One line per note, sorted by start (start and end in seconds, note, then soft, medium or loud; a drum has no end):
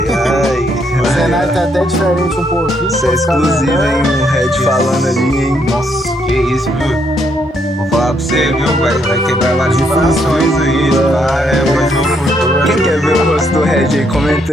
0.05 0.76 C2 medium
0.05 0.70 G4 medium
0.05 kick soft
0.05 open hi-hat soft
0.30 0.42 F3 medium
0.30 0.42 A3 medium
0.30 0.42 D4 medium
0.30 0.42 G4 medium
0.43 snare medium
0.43 closed hi-hat soft
0.67 0.79 F#3 medium
0.67 0.80 A3 medium
0.67 0.80 D4 medium
0.67 0.82 F4 medium
0.67 open hi-hat soft
0.80 1.38 B1 medium
0.80 1.04 F#4 medium
0.80 kick soft
0.80 open hi-hat soft
1.04 1.83 D4 medium
1.04 snare medium
1.04 ride medium
1.18 1.39 F#3 medium
1.18 1.40 A3 medium
1.18 1.40 D4 medium
1.41 1.48 B1 soft
1.41 open hi-hat soft
1.56 2.27 E2 medium
1.56 kick soft
1.56 open hi-hat soft
1.81 2.18 F#4 medium
1.93 2.31 E3 medium
1.93 2.31 C4 medium
1.93 2.31 D4 medium
1.93 2.31 G#4 medium
1.93 snare medium
1.93 closed hi-hat soft
2.17 2.31 G4 medium
2.17 open hi-hat soft
2.31 3.02 A1 medium
2.31 2.69 A4 medium
2.31 kick soft
2.31 open hi-hat soft
2.68 2.93 A#4 medium
2.68 snare medium
2.68 closed hi-hat medium
2.92 3.27 C5 loud
2.92 snare soft
2.92 open hi-hat soft
3.05 3.62 E2 medium
3.05 kick soft
3.05 open hi-hat soft
3.30 3.65 A4 medium
3.43 snare medium
3.43 closed hi-hat soft
3.66 3.79 C#2 medium
3.66 3.79 D3 medium
3.66 3.79 G3 soft
3.66 3.79 C4 medium
3.66 3.79 F4 medium
3.66 4.02 C5 medium
3.80 4.26 D2 medium
3.80 kick soft
3.80 open hi-hat soft
4.04 4.81 D5 loud
4.04 snare medium
4.04 ride medium
4.29 4.41 E2 medium
4.41 4.54 F2 medium
4.41 open hi-hat soft
4.55 5.26 G2 medium
4.55 kick soft
4.55 open hi-hat soft
4.79 5.14 F4 loud
4.79 snare soft
4.92 snare medium
4.92 closed hi-hat soft
5.16 5.29 B3 medium
5.16 5.29 E4 medium
5.16 5.30 F#4 medium
5.16 5.29 A4 medium
5.30 6.01 C2 medium
5.30 5.43 G4 medium
5.30 kick soft
5.30 open hi-hat soft
5.43 5.54 F#4 medium
5.55 5.61 E4 medium
5.62 5.68 F#4 medium
5.67 6.02 G4 medium
5.67 snare medium
5.67 closed hi-hat soft
5.92 open hi-hat soft
6.05 6.76 A1 medium
6.05 6.20 F4 medium
6.05 kick soft
6.05 open hi-hat soft
6.19 6.28 F#4 medium
6.28 6.67 G4 medium
6.28 kick medium
6.28 ride medium
6.66 6.78 D3 medium
6.66 6.79 A3 medium
6.66 6.79 C4 medium
6.66 6.73 E4 medium
6.66 6.79 F4 medium
6.79 7.37 D2 medium
6.79 7.51 D#4 medium
6.79 kick soft
6.79 open hi-hat soft
7.17 snare medium
7.17 closed hi-hat soft
7.41 7.48 D2 soft
7.54 7.89 G2 medium
7.54 8.12 D4 medium
7.54 kick soft
7.54 open hi-hat soft
7.91 8.26 D2 medium
7.91 8.29 F3 medium
7.91 8.29 B3 medium
7.91 8.30 E4 medium
7.91 snare medium
7.91 closed hi-hat soft
8.29 8.65 C2 medium
8.29 8.51 G3 medium
8.29 8.51 B3 medium
8.29 8.52 C4 medium
8.29 8.51 E4 medium
8.29 8.52 F#4 medium
8.29 kick soft
8.29 ride medium
8.53 8.66 E4 medium
8.53 8.65 G4 medium
8.66 9.02 E2 medium
8.66 8.90 E4 medium
8.66 8.91 A#4 medium
8.66 kick soft
8.66 snare medium
8.66 hi-hat pedal medium
8.66 ride medium
8.90 8.97 A4 medium
8.90 8.97 C5 medium
8.90 snare soft
8.90 ride soft
9.03 9.40 G2 medium
9.03 9.40 G4 medium
9.03 9.43 B4 medium
9.03 kick soft
9.03 ride medium
9.41 9.77 F2 medium
9.41 9.64 C4 medium
9.41 9.67 F#4 medium
9.41 kick soft
9.41 snare medium
9.41 hi-hat pedal medium
9.41 ride medium
9.66 10.36 E4 medium
9.66 10.40 G4 medium
9.78 10.14 E2 medium
9.78 kick soft
9.78 ride medium
10.02 10.15 E3 medium
10.02 10.15 A#3 medium
10.02 10.15 D4 medium
10.02 10.15 G4 medium
10.02 kick medium
10.16 10.38 D2 medium
10.16 kick soft
10.16 snare medium
10.16 hi-hat pedal soft
10.16 ride medium
10.29 snare soft
10.39 10.47 D2 soft
10.39 10.88 G3 medium
10.39 10.88 C#4 medium
10.39 10.88 E4 medium
10.39 11.11 E4 medium
10.39 11.11 G4 medium
10.39 snare soft
10.39 ride medium
10.53 10.89 C#2 medium
10.53 kick soft
10.91 11.27 E2 medium
10.91 11.12 G3 medium
10.91 11.12 C#4 medium
10.91 11.13 E4 medium
10.91 kick soft
10.91 snare medium
10.91 hi-hat pedal medium
10.91 ride medium
11.28 11.64 D2 medium
11.28 kick soft
11.28 ride medium
11.52 11.64 D3 medium
11.52 11.64 F3 medium
11.52 11.65 C4 medium
11.52 11.65 E4 medium
11.52 snare medium
11.65 12.02 C2 medium
11.65 11.89 D4 medium
11.65 11.88 F4 medium
11.65 kick soft
11.65 snare medium
11.65 hi-hat pedal soft
11.65 ride medium
11.90 12.03 E4 medium
11.90 12.03 G4 medium
11.90 ride soft
12.03 12.39 E2 medium
12.03 12.15 F4 medium
12.03 12.15 A4 medium
12.03 kick soft
12.03 ride medium
12.27 12.75 A4 medium
12.27 12.75 C5 loud
12.27 snare medium
12.27 ride medium
12.39 12.76 F2 medium
12.39 hi-hat pedal medium
12.64 12.76 F#3 medium
12.64 12.76 C4 medium
12.64 12.76 E4 medium
12.64 12.77 A4 medium
12.77 13.14 F#2 medium
12.77 12.90 F#4 medium
12.77 12.90 A#4 medium
12.77 kick soft
12.77 ride medium
13.03 13.37 F#4 medium
13.03 13.37 A4 medium
13.15 13.51 E2 medium
13.15 kick soft
13.15 snare medium
13.15 hi-hat pedal medium
13.15 ride medium
13.39 13.87 C4 medium
13.39 13.87 F4 medium
13.39 ride soft
13.51 13.88 F2 medium
13.51 high tom soft
13.64 high tom medium
13.76 14.24 F3 medium
13.76 14.24 B3 medium
13.76 14.24 D#4 medium
13.76 14.25 A4 medium
13.76 high tom medium
13.88 14.25 A2 medium
13.88 snare soft
13.88 hi-hat pedal medium
14.13 kick medium
14.13 crash medium
14.27 14.49 E2 medium
14.27 14.39 D4 medium
14.27 14.40 F#4 medium
14.27 kick soft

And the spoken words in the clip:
hein? ai, ai. O cenário tá até diferente um pouquinho. Isso é exclusivo, melhor. hein? O Red falando ali, hein? Nossa, que isso, viu? Vou falar pra você, viu? Vai, vai quebrar vários Difícil, corações aí. Vai. Pá, né? Voz de locutor. Quem aí. quer ver o rosto do Red aí? Comenta